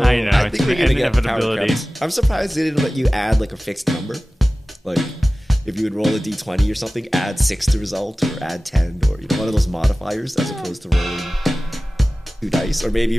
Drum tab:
CC |--------|--------|--------|--------|
HH |xxxxxxxx|xxxxxxxx|xxxxxxxx|xxxxxxxx|
TB |--x---x-|--x---x-|--x---x-|--x---x-|
SD |--o---o-|--o---o-|--o---o-|--o---o-|
BD |oo-oo---|o--oo---|o--oo---|o--oo---|

CC |--------|x-------|
HH |xxxxxxxx|-xxxxxxx|
TB |--x---x-|--x---x-|
SD |--o---o-|--oo--o-|
BD |oo-oo---|o---o---|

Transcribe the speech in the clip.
I know, it's think an we're gonna get power inevitability. kept. I'm surprised they didn't let you add like a fixed number, like if you would roll a d20 or something, add six to result or add ten or you know one of those modifiers as opposed to rolling uh, two dice or maybe